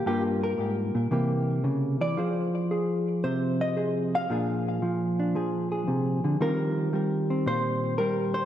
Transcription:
hollow-body jazz guitar
0.06 G2 G3 A#3 F4 G4
0.43 A#4
0.58 G#2
0.95 A#2
1.11 C3 E3 A#3 G4
1.64 C#3
2.01 E3 D5
2.17 F3 G#4 C5
2.71 G#4
3.24 C3 C5
3.61 D#5
3.77 G#4
4.15 F5
4.30 A#2 F3 D4 G#4
4.82 F3
5.20 D4
5.35 F3 G#4
5.72 G#4
5.88 C3
6.24 D3
6.41 D#3 G3 C4 F4 A#4
6.93 G3
7.30 C4
7.46 A#2 C5
7.98 G3 A#4
8.34 C5

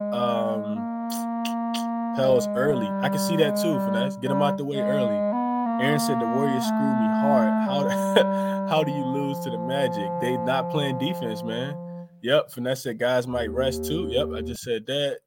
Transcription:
bass clarinet
Already playing: G#3
0.75 A#3
2.23 G#3
2.73 G3
3.40 G#3
3.72 G3
4.22 G3
4.68 G#3
5.32 B3
5.66 A#3
6.64 A3
7.67 G3
8.74 F3
13.30 D#2

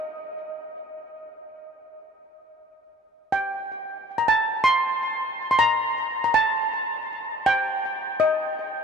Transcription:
steel pan
Already playing: D#5
3.32 G5
4.18 A#5
4.28 A5
4.64 C6
5.51 C6
5.59 A#5
6.24 A#5
6.34 A5
7.46 G5
8.20 D#5

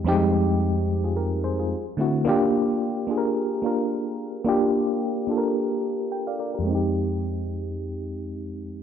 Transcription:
fm electric piano
Already playing: F2 G#3 C4 D#4 G4
0.04 F2 G3 C4 D#4 G4
0.12 G#3
1.04 F4 G#4
1.17 G4 A#4
1.44 G#4 C5
1.59 F4 G#4
1.97 D3 A3 C4 E4 F#4
2.25 A#3 D4 F4 G4
3.07 A#3 D4 F4 G#4
3.18 A#4
3.62 A#3 D4 F4 A#4
4.45 A#3 D4 F4 G4
5.27 A#3 D4 F4 A4
5.38 A#4
6.12 G5
6.27 D5 F5
6.39 A#4 D5
6.54 G4 A#4
6.59 F2 G#3
6.67 C4 D#4
6.75 G4

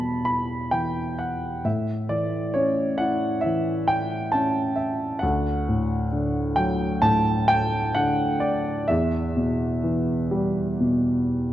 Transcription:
grand piano
Already playing: E2 B2 E3 G3 A5 B5
0.25 B5
0.71 E3 G5
1.19 F#5
1.65 A2 E5
2.09 E3 D5
2.54 C#4 C#5
2.98 E4 F#5
3.41 E5
3.45 E3
3.88 G5
4.32 C#4 A5
4.76 E5
5.19 D2 F#5
5.68 A2
6.12 D3
6.56 F#3 G5
7.02 A2 A5
7.48 G5
7.95 D3 F#5
8.40 D5
8.88 E2 E5
9.36 B2
9.84 E3
10.31 G3
10.80 B2

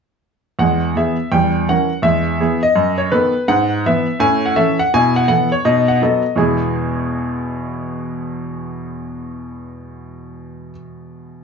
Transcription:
grand piano
0.59 E2 G#3 F#5
0.96 E3 B3 G#4 E5
1.32 E2 G3 G5
1.69 E3 C#4 A#4 F#5
2.02 E2 G#3 E5
2.40 E3 B3 G#4
2.63 D#5
2.76 F#2
2.98 C#5
3.12 D#3 B3 A4 B4
3.48 G#2 F#5
3.86 E3 B3 B4 E5
4.20 A2 C#4 G#5
4.46 F#5
4.56 E3 C#4 A4 E5
4.79 F#5
4.94 B2 E4 G#5
5.16 F#5
5.28 E3 B3 A4 F#5
5.52 C#5
5.65 B2 D#4 D#5
5.88 F#5
6.02 F#3 B3 A4 D#5
6.36 E2 B2 G#3 B3 E4 G#4 G#5

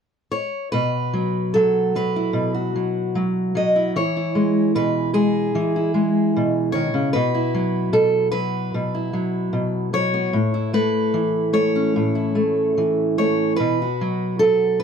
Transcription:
steel-string acoustic guitar
0.31 C#5
0.72 B2 B4
1.13 F#3
1.54 F#3 A4
1.95 F#3 B4
2.16 E4
2.33 B2
2.54 F#4
2.76 F#3
3.15 F#3
3.55 F#3 D#5
3.76 E4
3.96 E3 C#5
4.17 E4
4.35 G#3
4.75 B2 B4
5.14 G#3 G#4
5.55 E3
5.76 E4
5.94 G#3
6.36 B2
6.72 D#3 C#5
6.94 C#3
7.13 B2 B4
7.34 E4
7.54 F#3
7.93 B2 A4
8.31 F#3 B4
8.74 B2
8.95 E4
9.13 F#3
9.53 B2
9.93 F#3 C#5
10.14 B3
10.33 A2
10.54 E4
10.73 A3 B4
11.14 E3
11.53 A3 C#5
11.75 C#4
11.96 A2
12.15 E4
12.35 A3
12.78 E3
13.18 A3 C#5
13.56 B2 B4
13.82 F#4
14.01 F#3
14.39 F#3 A4
14.80 B4

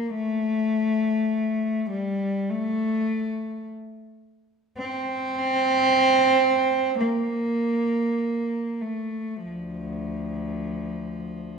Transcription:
cello
Already playing: A#3
0.14 A3
1.90 G3
2.50 A3
4.77 C4
7.00 A#3
8.81 A3
9.45 D2 F3

